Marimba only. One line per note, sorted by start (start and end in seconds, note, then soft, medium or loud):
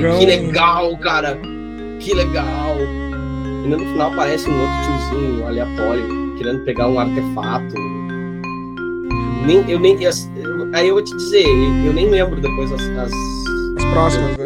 0.11 0.30 A#4 medium
0.44 0.82 D#4 medium
1.11 1.30 G#4 medium
1.44 1.63 D#4 medium
1.78 1.98 G#4 medium
2.12 2.50 C#4 medium
2.80 2.99 G#4 medium
3.12 3.32 C#3 medium
3.45 3.64 G#4 medium
3.79 3.98 C#4 medium
4.13 4.32 F4 medium
4.46 4.65 C#4 medium
4.78 4.97 G#4 medium
5.12 5.49 C#4 medium
5.78 5.97 F4 medium
6.11 6.30 C#4 medium
6.44 6.63 G4 medium
6.76 7.15 C4 medium
7.43 7.62 G4 medium
7.76 7.95 C4 medium
8.09 8.29 G4 medium
8.44 8.63 C4 medium
8.77 8.96 F4 medium
9.10 9.29 C4 medium
9.44 9.63 G4 medium
9.77 10.15 C4 medium
10.45 10.64 F4 medium
10.78 10.97 C4 medium
11.12 11.31 F4 medium
11.45 11.84 C4 medium
12.12 12.32 G4 medium
12.46 12.65 C4 medium
12.79 12.98 G4 medium
13.13 13.32 C4 medium
13.46 13.65 F4 medium
13.79 13.98 C4 medium
14.13 14.31 G4 medium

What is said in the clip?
Que legal, cara! Que legal! E no final aparece um outro tiozinho aleatório querendo pegar um artefato. Nem, eu nem, eu, aí eu vou te dizer, eu nem lembro depois as. As, as próximas, eu, né?